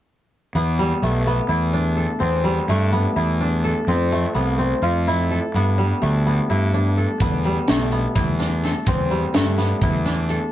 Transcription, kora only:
0.55 1.27 B3 medium
0.79 1.09 G3 medium
1.03 2.69 A3 medium
1.27 2.26 B3 medium
1.49 3.05 E4 medium
1.73 3.40 D4 medium
1.97 3.29 A4 medium
2.20 2.98 C4 medium
2.44 3.93 G3 medium
2.69 4.12 A3 medium
2.92 3.94 B3 medium
3.16 4.73 E4 medium
3.40 5.08 D4 medium
3.64 4.96 A4 medium
3.88 4.40 C4 medium
4.12 6.01 A3 medium
4.34 4.65 B3 medium
4.59 5.61 C4 medium
4.83 5.14 F4 medium
5.08 6.49 E4 medium
5.31 6.63 A4 medium
5.55 6.26 B3 medium
5.78 7.26 G3 medium
6.02 7.69 A3 medium
6.26 7.21 B3 medium
6.50 8.06 E4 medium
6.74 8.39 D4 medium
6.97 8.29 A4 medium
7.21 7.92 B3 medium
7.45 8.92 G3 medium
7.69 9.34 A3 medium
7.92 8.94 B3 medium
8.15 9.72 E4 medium
8.39 10.05 D4 medium
8.64 9.96 A4 medium
8.88 9.64 C4 medium
9.10 10.52 G3 medium
9.34 10.52 A3 medium
9.58 10.52 B3 medium
9.83 10.52 E4 medium
10.06 10.52 D4 medium
10.30 10.52 A4 medium

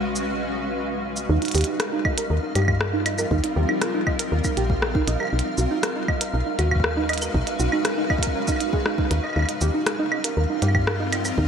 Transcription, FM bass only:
0.00 1.27 B1 medium
1.29 1.39 D#2 loud
1.55 1.64 D#2 loud
2.30 2.39 D#2 medium
2.55 3.26 G2 medium
3.31 3.40 D#2 loud
3.56 3.66 D#2 loud
4.32 4.41 D#2 medium
4.57 5.02 A#1 medium
5.08 5.17 A#1 medium
5.33 5.42 B1 loud
5.58 5.67 B1 loud
6.34 6.43 B1 medium
6.59 7.29 D#2 medium
7.34 7.44 B1 loud
7.60 7.69 B1 loud
9.11 9.20 D#2 medium
9.36 9.45 D#2 loud
9.61 9.71 D#2 loud
10.37 10.46 D#2 medium
10.62 11.32 G2 medium
11.38 11.47 D#2 loud

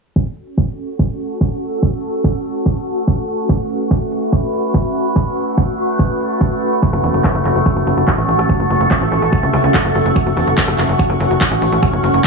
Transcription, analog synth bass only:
6.93 7.00 F#1 medium
7.03 7.10 E1 loud
7.14 7.21 F#1 medium
7.35 7.42 F#1 medium
7.45 7.52 F#1 loud
7.55 7.62 F#1 medium
7.76 7.83 F#1 medium
7.87 7.94 F#1 loud
7.97 8.04 F#1 loud
8.18 8.25 A1 medium
8.28 8.35 A1 medium
8.39 8.46 A1 medium
8.60 8.67 F#1 medium
8.70 8.77 F#1 medium
8.81 8.87 F#1 loud
9.01 9.08 A1 medium
9.12 9.19 A1 loud
9.22 9.29 A1 loud
9.43 9.50 C#2 medium
9.53 9.60 C#2 loud
9.64 9.71 C#2 medium
9.85 9.92 F#1 medium
9.95 10.02 F#1 medium
10.06 10.12 F#1 loud
10.26 10.33 F#1 medium
10.37 10.44 E1 loud
10.47 10.54 F#1 loud
10.68 10.75 F#1 medium
10.78 10.85 F#1 loud
10.89 10.96 F#1 loud
11.10 11.17 F#1 medium
11.20 11.27 F#1 loud
11.31 11.37 F#1 medium
11.51 11.58 A1 medium
11.62 11.69 A1 medium
11.72 11.79 A1 medium
11.93 12.00 F#1 medium
12.03 12.10 F#1 loud
12.14 12.21 F#1 loud

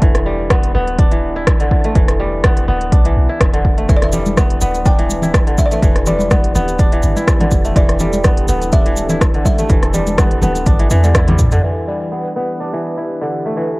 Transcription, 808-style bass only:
0.02 0.71 E1 loud
0.75 1.68 D1 loud
1.96 2.65 E1 loud
2.68 2.92 D1 loud
2.92 3.13 B1 medium
3.17 3.27 B1 medium
3.41 3.86 E1 medium
3.89 4.58 E1 loud
4.62 5.55 D1 loud
5.83 6.52 E1 loud
6.55 7.00 D1 loud
7.04 7.14 G1 loud
7.52 7.72 E1 loud
7.76 8.45 E1 loud
8.48 9.42 D1 loud
9.70 10.39 E1 loud
10.42 10.66 D1 loud
10.66 10.87 G1 medium
10.91 11.60 E2 medium

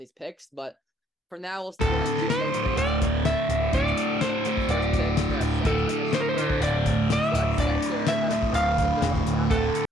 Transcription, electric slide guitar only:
1.81 2.30 A4 medium
2.30 2.77 C5 medium
2.78 3.25 D5 loud
3.26 3.75 E5 medium
3.74 4.23 D5 loud
4.21 4.71 C5 medium
4.71 5.38 D5 medium
5.67 6.16 A4 medium
6.14 6.21 C5 medium
6.21 6.28 A#4 medium
6.29 6.60 C5 medium
6.64 7.12 D5 medium
7.12 7.61 E5 medium
7.60 8.08 D5 medium
8.08 8.55 E5 medium
8.55 9.23 F5 medium
9.51 9.85 A4 medium

